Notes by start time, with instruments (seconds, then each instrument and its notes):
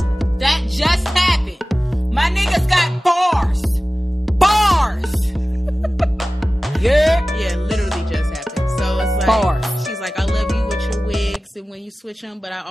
Already playing: harp B4 D5 E5 F#5
0.00 808-style bass B1
0.21 808-style bass B1, kick
0.85 808-style bass D2, kick
1.07 clap
1.28 808-style bass B1, kick
1.61 cross-stick
1.71 808-style bass B2, kick
1.92 808-style bass B1
2.47 clap
2.57 808-style bass B2, kick
2.78 clap
3.32 808-style bass B1, kick, cross-stick
3.42 808-style bass B1, kick
3.64 808-style bass B1, kick
4.28 808-style bass B1, kick
4.50 clap
4.71 808-style bass B1, kick
4.92 808-style bass D2
5.04 808-style bass B1, cross-stick
5.14 808-style bass B1, kick
5.35 808-style bass B1
5.78 808-style bass C#2
5.89 808-style bass B1
5.99 808-style bass B1, kick
6.21 clap
6.42 808-style bass B1, kick, cross-stick
6.64 808-style bass D3, clap
6.75 808-style bass B1, kick, cross-stick
6.85 808-style bass B1, kick
7.07 808-style bass B1, harp B4, kick, closed hi-hat
7.28 harp D5, closed hi-hat
7.50 closed hi-hat
7.71 808-style bass D2, harp E5, kick, open hi-hat
7.92 clap, closed hi-hat
8.14 808-style bass B1, harp D5, kick
8.35 closed hi-hat
8.42 closed hi-hat
8.47 cross-stick, closed hi-hat
8.56 808-style bass B2, harp C#5, kick, closed hi-hat
8.78 808-style bass B1, harp B4, closed hi-hat
8.99 harp F#5
9.21 closed hi-hat
9.32 clap
9.42 808-style bass B2, harp E5, kick, closed hi-hat
9.64 clap, closed hi-hat
9.85 harp D5, closed hi-hat
10.07 closed hi-hat
10.18 808-style bass B1, kick, cross-stick
10.28 808-style bass B1, harp C#5, kick, closed hi-hat
10.49 808-style bass B1, harp B4, kick, closed hi-hat
10.71 harp D5, closed hi-hat
10.92 closed hi-hat
11.14 808-style bass B1, harp E5, kick, open hi-hat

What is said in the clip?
That just happened. My niggas got bars, bars. yeah, Yeah, literally just happened. So it's like Bars. she's like, I love you with your wigs and when you switch them, but I